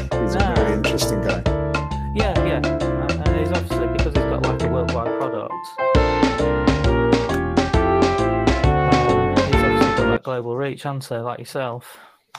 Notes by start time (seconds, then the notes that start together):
0.11 B1 F4 A4 C5 D5, closed hi-hat
0.40 kick, cross-stick, closed hi-hat
0.56 C2 C3 E4 A4 A#4 D5, kick, closed hi-hat
0.85 E4 A4 A#4 D5, cross-stick, closed hi-hat
1.00 A#1 E4 A4 A#4 D5, closed hi-hat
1.30 cross-stick, closed hi-hat
1.46 D2 E4 A4 A#4 D5, kick, closed hi-hat
1.74 A5 C6, cross-stick, closed hi-hat
1.91 C#2 A5, closed hi-hat
2.19 E5 G5, kick, cross-stick, closed hi-hat
2.35 D2 D3 E4 F4 C5 D5, kick, closed hi-hat
2.64 E4 F4 C5 E5, cross-stick, closed hi-hat
2.80 C2 E4 F4 C5 D5, closed hi-hat
3.09 E2, cross-stick, closed hi-hat
3.25 F2 E4 F4 C5 F5, kick, closed hi-hat
3.54 cross-stick, closed hi-hat
3.70 B1 E4 F4 C5 E5, closed hi-hat
3.99 kick, cross-stick, closed hi-hat
4.15 C2 C3 E4 A4 A#4 D5, kick, closed hi-hat
4.44 E4 A4 A#4 C5, cross-stick, closed hi-hat
4.60 E2 E4 A4 A#4 E5, closed hi-hat
4.89 cross-stick, closed hi-hat
5.05 E4 A4 A#4 D5
5.50 A5 C6
5.78 C5 E5 G5
5.95 A#1 A#2 C4 D4 A4 A#4 C5, kick, crash
6.23 snare, closed hi-hat
6.38 C2 D4 F4 A4 A#4 D5, closed hi-hat
6.68 D2, kick, snare, closed hi-hat
6.84 A#1 A#2 C#4 F4 G4 A#4, kick, closed hi-hat
7.12 snare, closed hi-hat
7.29 E1 C#4 F4 G4 C#5, closed hi-hat
7.57 G4, snare, closed hi-hat
7.74 F1 C4 E4 F4 G4 A4, kick, closed hi-hat
8.02 snare, closed hi-hat
8.18 A1 E4 F4 G4 C5, closed hi-hat
8.47 C2 F4, kick, snare, closed hi-hat
8.63 D2 D3 A3 C4 D4 F#4 A4, kick, closed hi-hat
8.92 snare, closed hi-hat
9.08 F#1 C4 D4 F#4 A4, closed hi-hat
9.36 C5, snare, closed hi-hat
9.52 G1 G2 A#3 D4 F4 G4 A4, kick, closed hi-hat
9.81 snare, closed hi-hat
9.97 A1 A#3 D4 F4 G4 A#4 C5, closed hi-hat